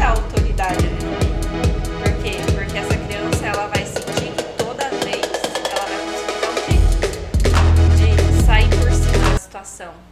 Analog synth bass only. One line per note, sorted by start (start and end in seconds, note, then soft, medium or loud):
0.69 1.09 E1 medium
1.11 1.51 E1 medium
1.54 2.36 E1 medium
2.38 2.67 E1 loud
2.69 3.31 E1 loud
3.32 3.45 E1 loud
4.07 4.15 E1 loud
4.17 4.30 E1 loud
4.92 5.00 E1 medium
5.02 5.14 E1 loud
5.44 5.57 E1 loud
6.71 6.83 E1 loud
7.45 7.85 E1 loud
7.88 8.28 E1 loud
8.30 9.12 E1 medium
9.14 9.37 E1 loud